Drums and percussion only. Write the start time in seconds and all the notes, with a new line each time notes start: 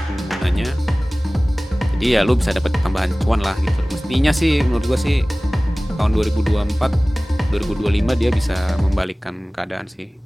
0.18 open hi-hat, high tom, tambourine
0.32 clap, tambourine, low conga
0.42 kick, closed hi-hat, tambourine
0.55 closed hi-hat, high tom
0.65 closed hi-hat, open hi-hat, tambourine
0.79 tambourine
0.88 kick, cross-stick, snare, closed hi-hat, tambourine
1.01 tambourine
1.11 closed hi-hat, open hi-hat, tambourine
1.24 snare, tambourine, low conga
1.35 kick, closed hi-hat, tambourine
1.48 tambourine
1.58 cross-stick, open hi-hat, tambourine
1.71 tambourine, low conga
1.81 kick, cross-stick, snare, closed hi-hat, tambourine
1.94 high tom
2.04 closed hi-hat, open hi-hat, tambourine, low conga
2.18 high tom, tambourine
2.28 kick, closed hi-hat, tambourine
2.41 snare, high tom
2.51 closed hi-hat, open hi-hat, tambourine
2.65 tambourine
2.74 kick, cross-stick, snare, closed hi-hat, tambourine
2.88 tambourine
2.98 closed hi-hat, open hi-hat, tambourine
3.11 tambourine, low conga
3.21 kick, closed hi-hat, tambourine
3.34 tambourine
3.44 cross-stick, closed hi-hat, open hi-hat, tambourine
3.57 tambourine
3.67 kick, cross-stick, snare, closed hi-hat, tambourine
3.81 snare
3.90 snare, closed hi-hat, open hi-hat, high tom, tambourine
4.04 tambourine, low conga
4.14 kick, closed hi-hat, tambourine
4.27 closed hi-hat, high tom
4.37 closed hi-hat, open hi-hat, tambourine
4.50 tambourine
4.60 kick, cross-stick, snare, closed hi-hat, tambourine
4.74 tambourine
4.84 closed hi-hat, open hi-hat, tambourine
4.97 snare, tambourine, low conga
5.07 kick, closed hi-hat, tambourine
5.20 tambourine
5.30 cross-stick, open hi-hat, tambourine
5.43 tambourine, low conga
5.53 kick, cross-stick, snare, closed hi-hat, tambourine
5.67 high tom
5.77 closed hi-hat, open hi-hat, tambourine, low conga
5.90 high tom, tambourine
6.00 kick, closed hi-hat, tambourine
6.13 snare, high tom, tambourine
6.23 closed hi-hat, open hi-hat, tambourine
6.37 tambourine
6.46 kick, cross-stick, snare, closed hi-hat, tambourine
6.60 tambourine
6.70 closed hi-hat, open hi-hat, tambourine
6.83 open hi-hat, tambourine, low conga
6.93 kick, closed hi-hat, tambourine
7.07 tambourine
7.16 cross-stick, closed hi-hat, open hi-hat, tambourine
7.29 open hi-hat, tambourine
7.39 kick, cross-stick, snare, closed hi-hat, tambourine
7.53 snare, tambourine
7.62 snare, closed hi-hat, open hi-hat, high tom, tambourine
7.76 tambourine, low conga
7.86 kick, closed hi-hat, tambourine
7.99 closed hi-hat, high tom
8.09 closed hi-hat, open hi-hat, tambourine
8.22 closed hi-hat, tambourine
8.32 kick, cross-stick, snare, closed hi-hat, tambourine
8.45 closed hi-hat, tambourine
8.56 closed hi-hat, open hi-hat, tambourine
8.69 snare, closed hi-hat, tambourine, low conga
8.79 kick, closed hi-hat, tambourine
8.92 closed hi-hat, tambourine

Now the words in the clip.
penggunanya. Jadi ya lu bisa dapat tambahan cuan lah gitu. Mestinya sih menurut gua sih tahun 2024 2025 dia bisa membalikkan keadaan sih.